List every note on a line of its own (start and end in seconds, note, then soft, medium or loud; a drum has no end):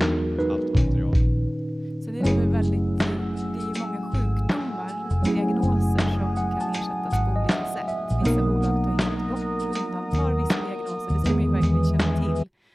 0.00 0.56 E2 medium
0.00 0.33 F#3 medium
0.00 0.33 G#3 soft
0.00 0.76 B3 medium
0.00 0.39 D#4 medium
0.00 0.76 F#4 loud
0.00 0.76 G#4 medium
0.00 0.38 A#4 medium
0.00 snare loud
0.00 clap medium
0.00 closed hi-hat medium
0.38 1.84 D#4 medium
0.38 1.84 B4 medium
0.38 shaker soft
0.75 1.07 B1 medium
0.75 1.83 A#2 soft
0.75 1.83 D#3 soft
0.75 1.84 C#4 medium
0.75 kick medium
0.75 closed hi-hat medium
1.13 1.45 A#1 medium
1.13 kick medium
1.13 closed hi-hat soft
1.13 shaker soft
2.21 5.18 F#3 medium
2.21 5.19 A3 medium
2.21 5.20 C#4 medium
2.21 shaker medium
2.25 3.71 F#1 loud
2.25 8.21 A3 medium
2.25 5.21 E4 medium
2.25 5.21 G#4 medium
2.25 11.21 F#5 medium
2.25 8.21 G#5 medium
2.25 5.22 E6 medium
2.25 closed hi-hat medium
2.62 shaker soft
2.64 shaker medium
3.00 snare loud
3.00 clap medium
3.00 closed hi-hat medium
3.00 shaker medium
3.37 shaker soft
3.39 shaker soft
3.60 shaker medium
3.74 closed hi-hat medium
3.74 shaker medium
4.11 4.45 G#1 medium
4.11 closed hi-hat soft
4.11 shaker soft
4.14 shaker soft
4.49 snare loud
4.49 clap medium
4.49 closed hi-hat medium
4.49 shaker medium
4.88 shaker soft
5.10 5.23 F1 loud
5.10 shaker soft
5.23 8.19 F#3 medium
5.23 8.20 A3 medium
5.23 8.21 C#4 medium
5.23 12.44 D#6 medium
5.23 closed hi-hat medium
5.23 shaker medium
5.27 8.22 E4 medium
5.27 8.22 G#4 medium
5.62 6.56 F#1 loud
5.62 shaker soft
5.99 snare loud
5.99 clap medium
5.99 closed hi-hat medium
5.99 shaker medium
6.36 6.58 F#5 medium
6.36 shaker soft
6.38 shaker soft
6.60 6.74 A5 medium
6.60 shaker medium
6.73 7.10 G#5 medium
6.73 closed hi-hat medium
6.73 shaker medium
7.11 7.45 G#1 medium
7.11 7.33 F#5 medium
7.11 closed hi-hat soft
7.11 shaker soft
7.13 shaker soft
7.36 7.49 D#5 medium
7.49 7.85 E5 medium
7.49 snare loud
7.49 clap medium
7.49 closed hi-hat medium
7.49 shaker medium
7.88 8.22 E5 medium
7.88 shaker soft
8.10 8.23 A#1 medium
8.10 shaker soft
8.21 11.19 F#3 medium
8.21 11.19 A#3 medium
8.21 11.20 B3 medium
8.21 11.21 A#4 medium
8.21 shaker medium
8.25 9.71 B1 loud
8.25 11.21 D#4 medium
8.25 11.21 A#4 loud
8.25 11.22 A#5 medium
8.25 closed hi-hat medium
8.62 shaker soft
8.99 snare loud
8.99 clap medium
8.99 closed hi-hat medium
8.99 shaker medium
9.36 shaker soft
9.38 shaker soft
9.60 shaker medium
9.73 closed hi-hat medium
9.73 shaker medium
10.11 10.45 D#2 medium
10.11 closed hi-hat soft
10.11 shaker soft
10.14 shaker soft
10.50 snare loud
10.50 clap medium
10.50 closed hi-hat medium
10.50 shaker medium
10.87 shaker soft
10.89 shaker soft
11.09 11.23 D#2 medium
11.09 shaker soft
11.24 11.57 E2 loud
11.24 12.44 E3 medium
11.24 12.44 G#3 medium
11.24 12.44 B3 medium
11.24 12.44 B4 medium
11.24 12.44 E5 medium
11.24 12.44 G#5 medium
11.24 closed hi-hat medium
11.24 shaker medium
11.28 12.44 D#3 medium
11.28 12.44 G#4 loud
11.61 12.44 E2 medium
11.61 closed hi-hat soft
11.61 shaker soft
11.63 shaker soft
11.83 shaker soft
11.99 snare loud
11.99 clap medium
11.99 closed hi-hat medium
11.99 shaker medium
12.36 shaker medium
12.38 shaker soft